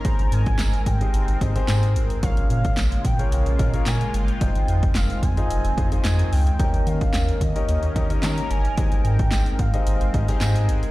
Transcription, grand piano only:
X:1
M:4/4
L:1/16
Q:1/4=110
K:Ab
V:1 name="Grand piano"
[CEAc]4- [CEAc] z2 [CEGAc]2 z [CEGAe] [CEGAc]4 z | [DFABd]4- [DFABd] z2 [DFABd]2 z [DFABe] [DFABd]4 z | [EFAce]4- [EFAce] z2 [EFAce]2 z [EFAce] [EFAce]4 z | [EGBde]4- [EGBde] z2 [EGBde]2 z [EGBde] [EGBde]4 z |
[EGAce]4- [EGAce] z2 [EGAce]2 z [EGAce] [EGAce]4 z |]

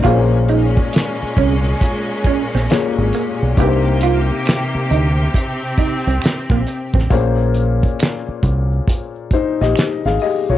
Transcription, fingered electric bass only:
X:1
M:4/4
L:1/16
Q:"Swing 16ths" 1/4=68
K:Bbdor
V:1 name="Fingered electric bass" clef=bass
B,,,4 z2 C,,2 z3 B,,, z A,,, z =B,,, | C,,4 z2 =D,,2 z3 C,, z B,,, z =A,,, | B,,,4 z2 C,,2 z3 B,,, z A,,, z =B,,, |]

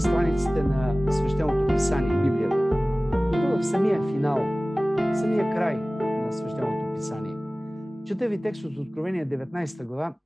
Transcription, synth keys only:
X:1
M:4/4
L:1/16
Q:1/4=146
K:Dm
V:1 name="Synth keys" clef=bass
[D,G,B,G]4- [D,G,B,G] z4 z [D,G,B,G]4 z2 | [D,G,B,G]4 z3 [D,G,B,B]4- [D,G,B,B] z4 | [D,F,A,E]2 z [D,F,A,E]2 z [D,F,A,E]3 z [D,F,A,E]4 z2 | [D,F,A,e]4- [D,F,A,e] z4 z [D,F,A,E]4 z2 |
[D,F,A,E]16- | [D,F,A,E]16 |]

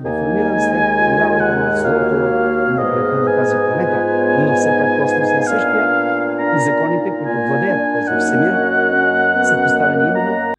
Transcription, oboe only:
X:1
M:3/4
L:1/8
Q:1/4=69
K:Ebm
V:1 name="Oboe"
a3 g f2 | e a4- a | f2 b z a2 | g4- g b |]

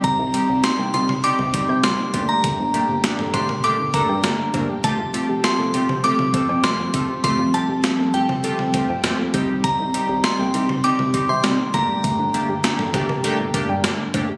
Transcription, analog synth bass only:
X:1
M:4/4
L:1/16
Q:1/4=100
K:Gm
V:1 name="Analog synth bass" clef=bass
C,, C,, z C,, z C,, C,, z2 C,, z C, C,, z G,,,2- | G,,, G,,, z G,,, z G,,, G,,, z2 G,,, z G,, G,,, z G,,, z | F,,, F,,, z F,,, z F,,, F,,, z2 F,,, z F,, F,,, z F,,, z | F,,, F,,, z F,,, z F,,, F,,, z2 F,,, z F,, F,,, z C,,2- |
C,, C,, z C,, z C,, C,, z2 C,, z C, C,, z G,,,2- | G,,, G,,, z G,,, z G,,, G,,, z2 G,,, z G,, G,,, z G,,, z |]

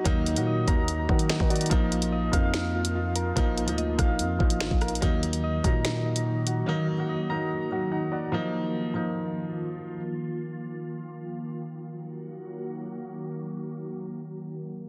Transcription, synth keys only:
X:1
M:4/4
L:1/8
Q:1/4=145
K:Ebm
V:1 name="Synth keys"
[E,EGb] E e b2 E E G | B, F e f2 F F B | B, F e f2 F F B | E, E e b2 E E G |
E, E e b2 E E G | z8 | z8 | z8 |
z8 |]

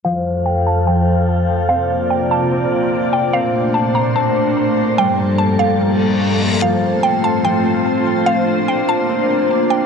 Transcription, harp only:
X:1
M:4/4
L:1/8
Q:1/4=146
K:F
V:1 name="Harp"
F,4 F,4 | C4 C4 | C4 C4 | G,4 G,4 |
F,4 F,4 | C4 C4 |]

